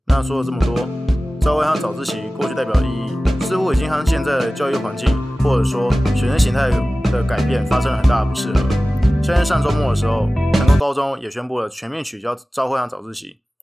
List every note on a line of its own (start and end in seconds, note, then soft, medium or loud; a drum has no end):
0.10 2.75 C3 medium
0.10 kick loud
0.10 closed hi-hat medium
0.42 1.08 F3 soft
0.42 closed hi-hat soft
0.61 kick medium
0.61 cross-stick medium
0.76 2.08 A3 medium
0.76 cross-stick medium
0.76 closed hi-hat medium
1.08 1.75 F3 soft
1.08 kick medium
1.08 closed hi-hat soft
1.42 2.42 E4 medium
1.42 kick medium
1.42 closed hi-hat medium
1.75 3.08 F3 soft
1.75 cross-stick medium
1.75 closed hi-hat soft
2.08 3.40 A3 medium
2.08 cross-stick medium
2.08 closed hi-hat medium
2.41 4.07 E4 medium
2.41 cross-stick medium
2.41 closed hi-hat soft
2.75 5.05 C3 medium
2.75 kick loud
2.75 closed hi-hat medium
3.07 3.73 F3 medium
3.07 closed hi-hat soft
3.25 kick medium
3.25 cross-stick medium
3.41 4.72 A3 medium
3.41 cross-stick medium
3.41 closed hi-hat medium
3.73 4.39 F3 soft
3.73 kick medium
3.73 closed hi-hat soft
4.07 6.71 E4 medium
4.07 kick medium
4.07 closed hi-hat medium
4.40 5.14 F3 medium
4.40 cross-stick medium
4.40 closed hi-hat soft
4.73 5.14 A3 medium
4.73 cross-stick medium
4.73 closed hi-hat medium
5.06 5.38 C3 medium
5.06 kick medium
5.06 cross-stick medium
5.06 closed hi-hat soft
5.39 5.66 C2 medium
5.39 8.03 C3 medium
5.39 closed hi-hat medium
5.72 6.38 G3 soft
5.72 closed hi-hat soft
5.90 6.02 C2 medium
5.90 kick medium
5.90 cross-stick medium
6.05 6.32 G1 medium
6.05 7.38 B3 medium
6.05 cross-stick medium
6.05 closed hi-hat medium
6.38 6.72 A1 medium
6.38 7.04 G3 medium
6.38 kick medium
6.38 closed hi-hat soft
6.72 6.98 B1 medium
6.72 7.70 E4 medium
6.72 kick medium
6.72 closed hi-hat medium
7.04 7.31 B1 medium
7.04 8.37 G3 medium
7.04 cross-stick medium
7.04 closed hi-hat soft
7.37 7.64 D2 medium
7.37 8.70 B3 medium
7.37 cross-stick medium
7.37 closed hi-hat medium
7.70 7.97 B1 medium
7.70 9.35 E4 medium
7.70 cross-stick medium
7.70 closed hi-hat soft
8.04 8.31 C2 medium
8.04 10.68 C3 medium
8.04 kick loud
8.04 closed hi-hat medium
8.37 9.03 G3 medium
8.37 closed hi-hat soft
8.55 8.67 C2 medium
8.55 kick medium
8.55 cross-stick medium
8.70 9.05 G1 medium
8.70 10.02 B3 medium
8.70 cross-stick medium
8.70 closed hi-hat medium
9.02 9.30 D2 medium
9.02 9.68 G3 soft
9.02 kick medium
9.02 closed hi-hat soft
9.36 10.35 E4 medium
9.36 kick medium
9.36 closed hi-hat medium
9.55 9.66 C2 medium
9.69 9.84 A1 medium
9.69 10.69 G3 medium
9.69 cross-stick medium
9.69 closed hi-hat soft
9.87 10.14 G1 medium
10.02 10.80 B3 medium
10.20 10.32 A1 medium
10.36 10.62 F1 medium
10.36 10.76 E4 medium
10.54 snare medium
10.68 10.80 G1 loud
10.68 10.80 G3 medium
10.68 kick loud
10.68 closed hi-hat medium
10.68 shaker medium